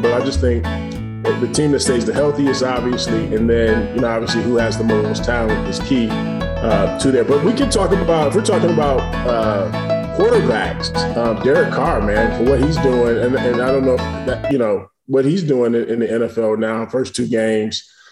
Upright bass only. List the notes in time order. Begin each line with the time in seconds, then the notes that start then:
Already playing: A1
0.34 E2
0.95 A1
1.55 E2
2.16 A1
2.77 G#1
3.07 F#1
3.37 E1
3.97 B1
4.58 A1
5.19 E1
5.80 A1
6.40 E1
7.00 A1
7.61 E1
8.22 A1
8.83 E1
9.43 A1
10.04 E1
10.64 E1
11.25 B1
11.86 E1
12.46 C#2
12.76 B1
13.07 A1
13.67 E2
14.28 A1